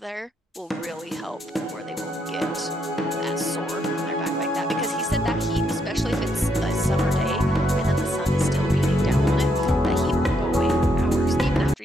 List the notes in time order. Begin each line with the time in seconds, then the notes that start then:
0.53 E3 C#4 G#4 F#5, cabasa
0.70 high bongo
0.83 cabasa
0.99 cabasa
1.11 high bongo, cabasa
1.40 cabasa
1.55 high bongo, cabasa
1.69 cabasa
1.97 high bongo, cabasa
2.13 cabasa
2.26 cabasa
2.42 high bongo, cabasa
2.55 cabasa
2.70 cabasa
2.83 G#5, cabasa
2.98 high bongo
3.11 cabasa
3.27 cabasa
3.40 high bongo, cabasa
3.69 cabasa
3.84 high bongo, cabasa
3.98 cabasa
4.26 high bongo, cabasa
4.42 cabasa
4.55 cabasa
4.70 high bongo, cabasa
4.83 cabasa
4.99 cabasa
5.11 A1 A3 F#4 B4 C#5, cabasa
5.28 high bongo
5.41 cabasa
5.56 A1, cabasa
5.69 high bongo, cabasa
5.98 A1, cabasa
6.13 high bongo, cabasa
6.27 cabasa
6.42 A1
6.55 high bongo, cabasa
6.70 cabasa
6.83 F#1, cabasa
6.99 high bongo, cabasa
7.11 cabasa
7.27 cabasa
7.40 F#1 F#3 E4 G#4 A4, cabasa
7.55 high bongo
7.69 cabasa
7.84 F#1, cabasa
7.97 high bongo, cabasa
8.13 cabasa
8.26 F#1, cabasa
8.41 high bongo, cabasa
8.54 cabasa
8.70 F#1, cabasa
8.83 high bongo, cabasa
8.99 cabasa
9.12 C#2, cabasa
9.27 high bongo, cabasa
9.40 cabasa
9.55 cabasa
9.66 E1 E3 B3 C#4 F#4 G#4, kick, cabasa
9.71 G#4
9.85 high bongo
9.97 cabasa
10.12 E1, cabasa
10.25 kick, cross-stick, high bongo, cabasa
10.52 E1 B3 C#4 F#4, cabasa
10.57 G#4
10.69 high bongo, cabasa
10.83 kick, cabasa
10.98 E1, cabasa
11.11 high bongo, cabasa
11.27 cabasa
11.40 C#2, kick, cross-stick, cabasa
11.56 high bongo
11.68 cabasa